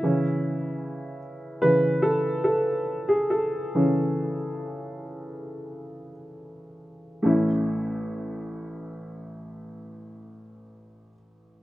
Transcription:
X:1
M:4/4
L:1/16
Q:1/4=62
K:A
V:1 name="Upright piano"
E6 z2 B2 A2 A3 G | A12 z4 | [A,CE]16 |]
V:2 name="Upright piano" clef=bass
[C,E,C]2 z6 [C,E,C]2 z6 | z2 [C,E,C]2 z12 | A,,,16 |]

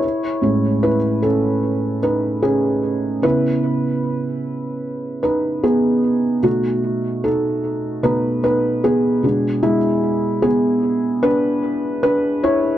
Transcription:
X:1
M:4/4
L:1/8
Q:1/4=75
K:C#m
V:1 name="Felt piano"
[Ec]2 [EB] [CA]2 [DB] [CG]2 | B4- B [DB] [B,G]2 | F2 [DA]2 B [DB] [B,G]2 | [G,E]2 [B,G]2 [=DB]2 [DB] [Ec] |]
V:2 name="Felt piano"
z [A,,G,C] z6 | [C,B,E]8 | [B,,A,D]4 [B,,A,D] z2 [B,,G,=D] | z8 |]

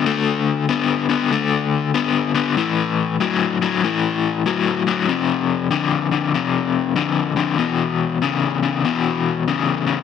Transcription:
X:1
M:4/4
L:1/8
Q:"Swing" 1/4=96
K:Am
V:1 name="Overdriven electric guitar" clef=bass
[D,A,]2 [D,B,] [D,B,] [D,A,]2 [D,B,] [D,B,] | [A,,E,]2 [A,,^F,] [A,,F,] [A,,E,]2 [A,,F,] [A,,F,] | [F,,C,]2 [F,,D,] [F,,D,] [F,,C,]2 [F,,D,] [F,,D,] | [E,,B,,]2 [E,,^C,] [E,,C,] [E,,B,,]2 [E,,C,] [E,,C,] |]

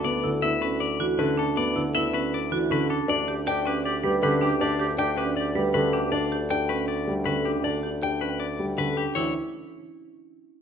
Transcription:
X:1
M:4/4
L:1/8
Q:1/4=158
K:Glyd
V:1 name="Clean electric guitar"
d z e B d z B A | d z e B d z B A | d z g B d z B G | d z g B d z B G |
d z g B d z B G | d z g B d z B G | c z6 z |]
V:2 name="Clarinet"
z8 | z8 | G G G G G G G G | G G G G G G G z |
z8 | z8 | z8 |]
V:3 name="Marimba"
z E E C z F C D | z E E C z F C D | z G G C z B C D | z G G C z B C D |
z G G C z2 C D | z G G C z2 C D | E z6 z |]
V:4 name="Grand piano" clef=bass
B, D, B, z2 E, D, z | B, D, B, z2 E, D, z | D z D z2 G, D, z | D z D z2 G, D, z |
D z D z2 G, D, z | D z D z2 G, D, z | E, z6 z |]
V:5 name="Bassoon" clef=bass
D,,8- | D,,8 | D,,8- | D,,8- |
D,,8- | D,,8 | D,, z6 z |]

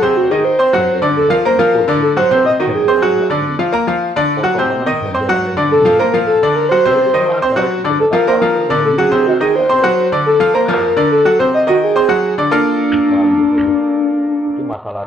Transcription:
X:1
M:4/4
L:1/8
Q:1/4=211
K:Bb
V:1 name="Soft synth lead"
_A _G A c4 z | A B c B3 A c- | c e _G _A4 z | z8 |
z8 | A2 c B A2 B c- | c6 z2 | A B c B3 A _A- |
_A _G A c4 z | A2 c B3 A2 | c e _G _A4 z | D8- |
D8 |]
V:2 name="Grand piano"
[C,Cc]2 [E,Ee]2 [Ccc'] [_G,_G_g]2 [D,Dd]- | [D,Dd] [F,Ff] [B,Bb] [F,Ff]2 [D,Dd]2 [_G,_G_g] | [C,Cc]2 [E,Ee]2 [Ccc'] [_G,_G_g]2 [D,Dd]- | [D,Dd] [F,Ff] [B,Bb] [F,Ff]2 [D,Dd]2 [_G,_G_g] |
[C,Cc]2 [E,Ee]2 [Ccc'] [_G,_G_g]2 [D,Dd]- | [D,Dd] [F,Ff] [B,Bb] [F,Ff]2 [D,Dd]2 [_G,_G_g] | [C,Cc]2 [E,Ee]2 [Ccc'] [_G,_G_g]2 [D,Dd] | z [F,Ff] [B,Bb] [F,Ff]2 [D,Dd]2 [_G,_G_g] |
[C,Cc]2 [E,Ee]2 [Ccc'] [_G,_G_g]2 [D,Dd]- | [D,Dd] [F,Ff] [B,Bb] [F,Ff]2 [D,Dd]2 [_G,_G_g] | [C,Cc]2 [E,Ee]2 [Ccc'] [_G,_G_g]2 [D,Dd] | [B,FABdf]8- |
[B,FABdf]8 |]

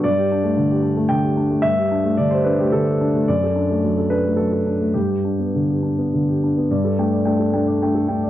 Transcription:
X:1
M:3/4
L:1/16
Q:1/4=109
K:G
V:1 name="Grand piano"
d8 g4 | e4 d c B G A4 | d6 B2 A4 | G8 z4 |
d A g d g A g d g A g d |]
V:2 name="Grand piano"
G,, G D A, D, G D A, D, G D A, | G,, G D A, D, G D A, D, G D A, | F,, A D A, F, A D A, F, A D A, | G,, G D B, D, G D B, D, G D B, |
G,,2 [A,D]2 [A,D]2 [A,D]2 [A,D]2 [A,D]2 |]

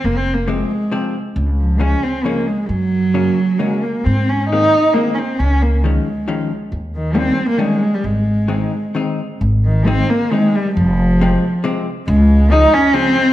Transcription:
X:1
M:3/4
L:1/16
Q:1/4=135
K:Ab
V:1 name="Cello"
(3B,2 C2 B,2 A,6 z2 | z2 F,2 D2 C2 B,2 A,2 | _G,8 A,2 B,2 | C2 D2 E4 B,3/2 D/2 C2 |
D2 B,2 A,6 z2 | z2 E,2 C3 B, A,3 G, | A,8 z4 | z2 E,2 C2 B,2 A,2 G,2 |
F,8 z4 | A,4 E2 D2 C4 |]
V:2 name="Hollow-body jazz guitar" clef=bass
z4 [C,F,A,C]2 z2 [C,F,A,C]2 z2 | z4 [D,F,A,D]2 z2 [D,F,A,D]2 z2 | z4 [D,_G,B,D]2 z2 [D,G,B,D]2 z2 | z4 [E,A,B,C]2 z2 [E,A,B,C]2 z2 |
z4 [E,F,A,D]2 z2 [E,F,A,D]2 z2 | z4 [E,G,B,D]2 z2 [E,G,B,D]2 z2 | z4 [E,A,CE]2 z2 [E,A,CE]2 z2 | z4 [E,A,CE]2 z2 [E,A,CE]2 z2 |
z4 [C,F,A,C]2 z2 [C,F,A,C]2 z2 | z4 [D,F,A,D]2 z2 [D,F,A,D]2 z2 |]
V:3 name="Upright bass" clef=bass
F,,,8 z4 | D,,8 z4 | _G,,8 z4 | A,,8 z4 |
D,,8 z4 | E,,8 z4 | A,,,8 z4 | A,,,8 z4 |
F,,,8 z4 | D,,8 z4 |]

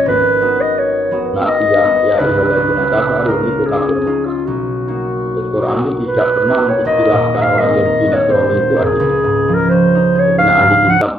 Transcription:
X:1
M:3/4
L:1/16
Q:1/4=84
K:Ebm
V:1 name="Clarinet"
c3 e d3 z e4 | c6 B2 A3 F | ^F8 =B3 d | e3 f e3 d =c3 A- |
A3 B =c3 d f3 g |]
V:2 name="Harp"
[A,,,A,]2 [A,CEG]4 [A,CEG]4 [A,CEG]2 | D,,2 [A,DEF]4 [A,DEF]4 [A,DEF]2 | =B,,,2 [^A,^D^F]4 [A,DF]4 [A,DF]2 | (3[E,,,E,,]2 B,,2 B,2 (3=C2 E2 G2 (3C2 B,,2 B,2 |
(3D,,2 A,,2 F,2 (3D2 E2 A2 (3D2 A,,2 F,2 |]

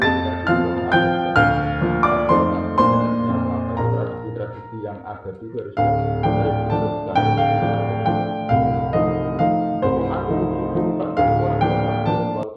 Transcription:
X:1
M:3/4
L:1/8
Q:1/4=133
K:Bb
V:1 name="Upright piano"
[aa']2 [ff']2 [gg']2 | [ff']3 [dd'] [cc']2 | [cc']4 [Bb]2- | [Bb]4- [Bb] z |
f2 g2 a2 | g f3 g2 | f2 e2 f2 | c6 |
f2 g2 a2 |]
V:2 name="Upright piano" clef=bass
F,,2 [F,CF]2 [F,CF]2 | D,,2 [F,B,F]2 [F,,F,A,E]2 | [B,,B,D]2 F,,2 B,,,2 | z6 |
[D,,,D,,]2 [F,A,D]2 [F,A,D]2 | [D,,,D,,]2 [F,A,D]2 [F,A,D]2 | [C,,,C,,]2 [F,A,E]2 [F,A,E]2 | [C,,,C,,]2 [F,A,E]2 [F,A,E]2 |
[D,,,D,,]2 [F,B,D]2 [F,B,D]2 |]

